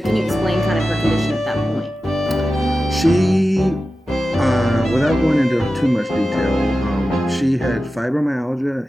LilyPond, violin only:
\new Staff \with { instrumentName = "Violin" } { \time 4/4 \key c \major \tempo 4 = 119 c''8 d''4 e''4 d''4 r8 | d''4 g''4. r4. | c''8 d''4 e''8 c''4 b'8 c''8~ | c''2~ c''8 r4. | }